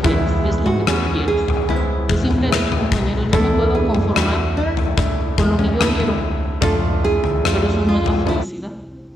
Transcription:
0.03 0.62 E2 medium
0.03 1.24 E3 medium
0.03 0.43 G#3 medium
0.03 0.43 B3 medium
0.03 0.68 E4 medium
0.03 0.44 E4 medium
0.03 kick medium
0.03 floor tom medium
0.45 0.84 G#3 medium
0.45 0.85 B3 soft
0.45 0.85 E4 medium
0.66 0.85 G#2 medium
0.66 1.23 F#4 medium
0.66 floor tom soft
0.87 2.06 E2 medium
0.87 1.65 G#3 medium
0.87 1.65 B3 medium
0.87 1.65 C#4 medium
0.87 cross-stick medium
1.28 1.70 G#4 medium
1.48 floor tom medium
1.67 2.46 G#3 medium
1.67 2.47 B3 medium
1.67 2.47 E4 medium
1.67 2.89 E4 medium
1.67 floor tom medium
2.09 2.88 E2 medium
2.09 kick medium
2.31 floor tom soft
2.49 3.28 G#3 medium
2.49 3.28 B3 soft
2.49 3.29 E4 medium
2.49 cross-stick medium
2.72 floor tom medium
2.92 3.30 B1 medium
2.92 kick medium
3.32 3.91 E2 medium
3.32 4.52 E3 medium
3.32 3.71 A3 medium
3.32 3.72 D4 medium
3.32 3.72 E4 medium
3.32 3.74 A4 medium
3.32 kick medium
3.32 floor tom medium
3.73 4.12 A3 medium
3.73 4.13 D4 soft
3.73 4.13 E4 medium
3.73 4.16 G#4 medium
3.94 4.14 F#2 medium
3.94 floor tom medium
4.14 5.35 E2 medium
4.14 4.93 A3 medium
4.14 4.93 D4 medium
4.14 4.94 E4 medium
4.14 4.58 F#4 medium
4.14 cross-stick medium
4.57 5.59 E4 medium
4.77 floor tom medium
4.97 5.75 A3 medium
4.97 5.76 D4 medium
4.97 5.76 E4 medium
4.97 kick medium
4.97 floor tom medium
5.38 6.58 E2 medium
5.38 kick medium
5.59 6.17 C#4 medium
5.59 floor tom soft
5.79 6.58 D3 soft
5.79 6.57 A3 medium
5.79 6.58 E4 medium
5.79 cross-stick medium
6.00 floor tom medium
6.61 7.20 F2 medium
6.61 7.00 A3 medium
6.61 7.01 D4 medium
6.61 7.01 F4 medium
6.61 6.74 A4 medium
6.61 kick medium
6.61 floor tom medium
7.02 7.42 A3 medium
7.02 7.42 D4 medium
7.02 7.42 E4 medium
7.02 7.88 G#4 medium
7.23 7.43 D2 medium
7.23 floor tom medium
7.43 8.46 F2 medium
7.43 8.22 A3 medium
7.43 8.22 D4 medium
7.43 8.23 F4 medium
7.43 cross-stick medium
7.89 8.25 F4 medium
8.06 floor tom medium
8.25 8.46 F3 medium
8.25 8.46 A3 medium
8.25 8.46 D4 medium
8.25 8.46 E4 medium
8.25 floor tom medium

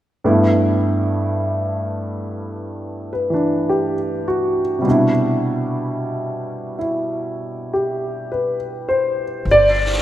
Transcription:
0.24 4.85 G2 soft
0.24 4.80 G3 soft
0.24 4.85 A3 soft
0.24 4.86 B3 soft
0.24 4.86 E4 soft
3.13 3.95 B4 soft
3.30 4.84 E3 soft
3.30 4.86 D4 soft
3.69 4.61 G4 soft
4.28 5.10 F#4 soft
4.79 9.43 C3 soft
4.79 9.44 G3 soft
4.85 9.46 B2 soft
4.85 9.47 D4 soft
4.90 6.77 E4 soft
6.79 9.47 E4 soft
7.73 8.56 G4 soft
8.32 9.23 B4 soft
8.89 9.71 C5 soft
9.45 10.01 G1 medium
9.45 brush sweep soft
9.51 10.01 D5 medium

